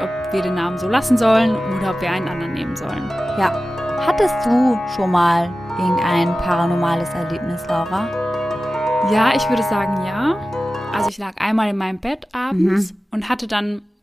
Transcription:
Already playing: C#2 G#2 C#3 G#4 B4 C#5 D#5 F#5
0.18 C#2
0.33 E5
0.38 D#5
0.80 G#2
1.22 D#5
1.35 B4
1.42 C#3
1.71 C#5
1.80 C#5
1.86 C#5
1.94 C#5
2.00 C#5
2.05 C#3 C#5
2.17 C#5
2.23 C#5
2.31 C#5
2.66 C#2
2.89 F#5
3.10 E5
3.18 D#5
3.28 G#2 E5
3.45 E5
3.54 D#5
3.78 C#5
3.89 C#3 C#5
3.98 C#4
4.52 C#3
5.14 C#2
5.45 G#2
5.69 A#4
5.85 B4 C#5
5.98 C#5
6.07 C#3 D#5
6.26 E5
6.51 D#5
6.68 C#3
7.31 C#2
7.69 D#5
7.86 C#5
7.94 G#2 C#5
8.13 B4
8.34 C#5
8.51 C#3 D#5
8.63 C#5
8.74 A#4
8.87 B4
9.01 A#4
9.14 C#3 G#4
9.78 C#2
10.40 G#2
10.53 B4
10.74 C#5
10.79 C#6 D#6
10.84 A#5 B5
10.91 A#4 F#5 G#5
10.99 C#3 D#5 E5
11.05 C#5

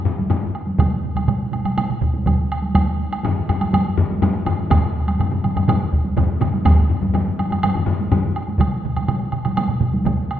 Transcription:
0.05 taiko low-mid
0.19 taiko high
0.30 taiko low-mid, taiko high, high woodblock
0.55 high woodblock
0.67 taiko high
0.79 taiko, taiko mid, taiko high, high woodblock
1.03 taiko mid
1.16 taiko mid, taiko high, high woodblock
1.28 taiko mid, taiko high, high woodblock
1.52 taiko mid, taiko high, high woodblock
1.65 taiko mid, taiko high, high woodblock
1.77 taiko mid, taiko high, high woodblock
1.90 taiko mid
2.02 taiko, taiko mid
2.14 taiko high
2.26 taiko, taiko mid, taiko high, high woodblock
2.52 high woodblock
2.63 taiko high
2.75 taiko, taiko high, high woodblock
3.12 taiko high, high woodblock
3.23 taiko low-mid, taiko high, high woodblock
3.48 taiko low-mid, taiko high, high woodblock
3.61 taiko high, high woodblock
3.73 taiko low-mid, taiko high, high woodblock
3.98 taiko low-mid
4.10 taiko high
4.22 taiko low-mid, taiko high, high woodblock
4.46 taiko low-mid, high woodblock
4.59 taiko high
4.70 taiko, taiko low-mid, taiko mid, taiko high, high woodblock
5.07 taiko high, high woodblock
5.20 taiko low-mid, taiko mid, taiko high, high woodblock
5.31 taiko low-mid, taiko mid
5.44 taiko low-mid, taiko mid, taiko high, high woodblock
5.56 taiko low-mid, taiko mid, taiko high, high woodblock
5.68 taiko low-mid, taiko mid, taiko high, high woodblock
5.93 taiko
6.05 taiko high
6.17 taiko, taiko low-mid, taiko mid, taiko high, high woodblock
6.41 taiko low-mid, taiko mid, high woodblock
6.54 taiko high
6.65 taiko, taiko low-mid, taiko high, high woodblock
6.89 taiko low-mid
7.02 taiko low-mid, taiko high
7.14 taiko low-mid, taiko high, high woodblock
7.39 taiko low-mid, taiko high, high woodblock
7.51 taiko low-mid, taiko high, high woodblock
7.63 taiko low-mid, taiko high, high woodblock
7.75 taiko low-mid
7.87 taiko low-mid
8.00 taiko high
8.12 taiko low-mid, taiko high, high woodblock
8.36 high woodblock
8.48 taiko high
8.59 taiko, taiko mid, taiko high, high woodblock
8.85 taiko mid
8.96 taiko mid, taiko high, high woodblock
9.08 taiko mid, taiko high, high woodblock
9.32 taiko mid, high woodblock
9.45 taiko mid, taiko high, high woodblock
9.57 taiko mid, taiko high, high woodblock
9.69 taiko mid
9.80 taiko, taiko mid
9.94 taiko high
10.05 taiko, taiko mid, taiko high, high woodblock
10.31 high woodblock

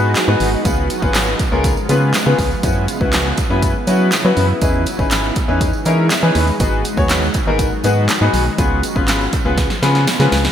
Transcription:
Already playing: G#2 F#3 G#3 B3 D#4 F#4 G#4 B4
0.15 snare, clap, closed hi-hat, tambourine
0.28 G#2 B3 D#4 F#4 G#4 B4
0.40 G#1, open hi-hat, tambourine
0.65 C#2 C#3 F3 G#3 B3 C#4 F4 G#4 B4, kick, closed hi-hat, tambourine
0.90 closed hi-hat, tambourine
1.02 G#1 B3 C#4 F4 G#4 B4, kick, tambourine
1.15 snare, clap, closed hi-hat, tambourine
1.27 tambourine
1.39 kick, closed hi-hat, tambourine
1.52 C#2 B3 C#4 F4 G#4 A#4
1.64 kick, closed hi-hat, tambourine
1.77 tambourine
1.89 C#3 B3 C#4 F4 G#4 B4, closed hi-hat, tambourine
2.14 snare, clap, closed hi-hat, tambourine
2.26 C#3 B3 C#4 F4 G#4 B4
2.39 C#2, kick, open hi-hat, tambourine
2.51 tambourine
2.63 F#2 E3 F#3 B3 C#4 E4 F#4 B4, kick, closed hi-hat, tambourine
2.88 closed hi-hat, tambourine
3.01 C#2 B3 C#4 E4 F#4 B4, kick
3.13 snare, clap, closed hi-hat, tambourine
3.37 kick, closed hi-hat, tambourine
3.50 F#2 B3 C#4 E4 F#4 B4
3.62 kick, closed hi-hat, tambourine
3.87 F#3 B3 C#4 E4 F#4 B4, closed hi-hat, tambourine
4.12 snare, clap, closed hi-hat, tambourine
4.24 F#3 B3 C#4 E4 F#4 B4
4.37 F#2, open hi-hat, tambourine
4.61 E2 G#3 C#4 D#4 E4 G#4 B4, kick, closed hi-hat, tambourine
4.86 closed hi-hat, tambourine
4.99 G#1 C#4 D#4 E4 G#4 B4, kick, tambourine
5.11 snare, clap, closed hi-hat, tambourine
5.24 tambourine
5.36 kick, closed hi-hat, tambourine
5.48 E2 C#4 D#4 E4 G#4 B4
5.61 kick, closed hi-hat, tambourine
5.73 tambourine
5.85 E3 C#4 D#4 E4 G#4 A#4, closed hi-hat, tambourine
6.10 E5, snare, clap, closed hi-hat, tambourine
6.22 E3 C#4 D#4 E4 G#4 B4
6.35 D#2 B5, open hi-hat, tambourine
6.47 tambourine
6.60 G#1 D#3 F#3 B3 D#4 F#4 G#4 B4, kick, closed hi-hat, tambourine
6.85 closed hi-hat, tambourine
6.97 D#2 B3 D#4 F#4 G#4 C#5, kick, tambourine
7.09 snare, clap, closed hi-hat, tambourine
7.22 tambourine
7.34 kick, closed hi-hat, tambourine
7.47 G#1 B3 D#4 F#4 G#4 A#4
7.59 kick, closed hi-hat, tambourine
7.84 G#2 B3 D#4 F#4 G#4 B4, closed hi-hat, tambourine
8.09 snare, clap, closed hi-hat, tambourine
8.21 G#2 B3 D#4 F#4 G#4 B4
8.34 B1, open hi-hat, tambourine
8.58 C#2 C#3 F3 B3 C#4 F4 G#4 B4, kick, closed hi-hat, tambourine
8.83 closed hi-hat, tambourine
8.96 G#1 B3 C#4 F4 G#4 B4, kick
9.08 snare, clap, closed hi-hat, tambourine
9.20 tambourine
9.33 kick, closed hi-hat, tambourine
9.45 C#2 B3 C#4 F4 G#4 B4
9.58 kick, snare, closed hi-hat, tambourine
9.70 snare, tambourine
9.82 C#3 B3 C#4 F4 G#4 B4, snare, closed hi-hat, tambourine
9.95 snare
10.07 snare, closed hi-hat, tambourine
10.20 C#3 B3 C#4 F4 G#4 B4, snare
10.32 C#2, snare, open hi-hat, tambourine
10.44 snare, tambourine

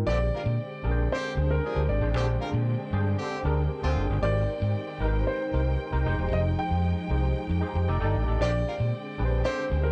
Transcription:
0.06 A#1 D3 G#3 C4 D4 G4 G#4 B4 D5 G5
0.13 C5
0.34 G3 F4 A#4
0.46 A#2
0.84 A#1 D4 G4 G#4 A#4
0.91 C5
1.12 D3 C4 G4 C5
1.36 D2 D4 G4 G#4 C5
1.51 A#4
1.63 F3 D4 G#4
1.74 D2 D4 G4 G#4 C5
1.89 G#1 D5
2.01 A1 D4 G4 G#4 C5
2.13 A#1 D3 C4 D4 G4 G#4 C5
2.40 G3 F4 A#4
2.53 A#2
2.93 G2 D4 G4 G#4 C5
3.18 D3 C4 G4
3.44 D2 D4 G4 G#4 A#4
3.83 D2 D3 C4 D4 F4 G4 G#4 C5
3.96 F#1
4.09 G1 D4 G4 G#4 C5
4.22 G#1 D#3 D#4 G4 A#4 C5 D5
4.62 G#2
5.00 G#1 D#4 G4 A#4 B4
5.08 C5
5.27 C5
5.53 C2 D#4 G4 A#4 C5
5.92 C2 D#4 G4 A#4 C5
6.05 F1 F3 G#3 D#4 G4 G#4 C5
6.18 E1
6.31 F1 D#5
6.59 G5
6.71 F2
7.10 C2 D#4 G4 G#4 C5
7.49 F2
7.61 D#4 G4 G#4 C5
7.75 F2
7.88 F1 D#3 A3 D4 D#4 G4 A4 D5
8.00 G1 D#4 G4 A4 D5
8.15 A1
8.27 A1 D#4 G4 A4 D5
8.39 A#1 D3 G#3 C4 D4 G4 G#4 C5 D5
8.67 G3 F4 A#4
8.80 A#2
9.18 A#1 D4 G4 G#4 B4
9.25 C5
9.44 D3 C4 G4 C5
9.70 D2 D4 G4 G#4 C5
9.83 A#4

